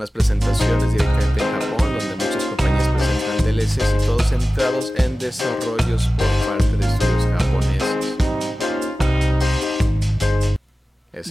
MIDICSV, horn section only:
0, 0, Header, 1, 2, 480
1, 0, Start_track
1, 0, Key_signature, -4, "major"
1, 0, Tempo, 800000
1, 117, Time_signature, 4, 2, 24, 8
1, 6337, End_track
2, 0, Start_track
2, 0, Title_t, "Horn section"
2, 0, Program_c, 0, 61
2, 241, Note_on_c, 0, 58, 75
2, 241, Note_on_c, 0, 61, 76
2, 241, Note_on_c, 0, 65, 81
2, 333, Note_off_c, 0, 58, 0
2, 333, Note_off_c, 0, 61, 0
2, 333, Note_off_c, 0, 65, 0
2, 350, Note_on_c, 0, 56, 75
2, 351, Note_on_c, 0, 63, 84
2, 352, Note_on_c, 0, 60, 78
2, 545, Note_off_c, 0, 56, 0
2, 546, Note_off_c, 0, 60, 0
2, 546, Note_off_c, 0, 63, 0
2, 588, Note_on_c, 0, 60, 82
2, 588, Note_on_c, 0, 63, 87
2, 589, Note_on_c, 0, 56, 85
2, 784, Note_off_c, 0, 56, 0
2, 784, Note_off_c, 0, 60, 0
2, 784, Note_off_c, 0, 63, 0
2, 832, Note_on_c, 0, 56, 80
2, 835, Note_on_c, 0, 51, 82
2, 835, Note_on_c, 0, 60, 87
2, 1026, Note_off_c, 0, 56, 0
2, 1028, Note_off_c, 0, 51, 0
2, 1028, Note_off_c, 0, 60, 0
2, 1071, Note_on_c, 0, 55, 86
2, 1074, Note_on_c, 0, 60, 84
2, 1074, Note_on_c, 0, 63, 97
2, 1266, Note_off_c, 0, 55, 0
2, 1267, Note_off_c, 0, 60, 0
2, 1268, Note_off_c, 0, 63, 0
2, 1311, Note_on_c, 0, 65, 97
2, 1312, Note_on_c, 0, 58, 80
2, 1312, Note_on_c, 0, 61, 86
2, 1506, Note_off_c, 0, 58, 0
2, 1506, Note_off_c, 0, 61, 0
2, 1506, Note_off_c, 0, 65, 0
2, 1551, Note_on_c, 0, 60, 106
2, 1552, Note_on_c, 0, 63, 114
2, 1554, Note_on_c, 0, 55, 106
2, 1899, Note_off_c, 0, 60, 0
2, 1899, Note_off_c, 0, 63, 0
2, 1900, Note_off_c, 0, 55, 0
2, 4078, Note_on_c, 0, 58, 75
2, 4080, Note_on_c, 0, 61, 74
2, 4082, Note_on_c, 0, 65, 89
2, 4172, Note_off_c, 0, 58, 0
2, 4173, Note_off_c, 0, 61, 0
2, 4174, Note_off_c, 0, 65, 0
2, 4192, Note_on_c, 0, 60, 81
2, 4192, Note_on_c, 0, 63, 87
2, 4193, Note_on_c, 0, 56, 80
2, 4387, Note_off_c, 0, 60, 0
2, 4387, Note_off_c, 0, 63, 0
2, 4388, Note_off_c, 0, 56, 0
2, 4433, Note_on_c, 0, 63, 89
2, 4435, Note_on_c, 0, 56, 82
2, 4437, Note_on_c, 0, 60, 88
2, 4628, Note_off_c, 0, 63, 0
2, 4629, Note_off_c, 0, 56, 0
2, 4630, Note_off_c, 0, 60, 0
2, 4672, Note_on_c, 0, 51, 76
2, 4672, Note_on_c, 0, 60, 86
2, 4673, Note_on_c, 0, 56, 81
2, 4867, Note_off_c, 0, 51, 0
2, 4867, Note_off_c, 0, 56, 0
2, 4867, Note_off_c, 0, 60, 0
2, 4912, Note_on_c, 0, 55, 87
2, 4913, Note_on_c, 0, 60, 86
2, 4913, Note_on_c, 0, 63, 97
2, 5107, Note_off_c, 0, 55, 0
2, 5107, Note_off_c, 0, 60, 0
2, 5108, Note_off_c, 0, 63, 0
2, 5153, Note_on_c, 0, 61, 84
2, 5155, Note_on_c, 0, 58, 88
2, 5155, Note_on_c, 0, 65, 96
2, 5347, Note_off_c, 0, 61, 0
2, 5348, Note_off_c, 0, 58, 0
2, 5349, Note_off_c, 0, 65, 0
2, 5396, Note_on_c, 0, 60, 103
2, 5397, Note_on_c, 0, 55, 99
2, 5397, Note_on_c, 0, 63, 114
2, 5741, Note_off_c, 0, 60, 0
2, 5742, Note_off_c, 0, 55, 0
2, 5742, Note_off_c, 0, 63, 0
2, 6337, End_track
0, 0, End_of_file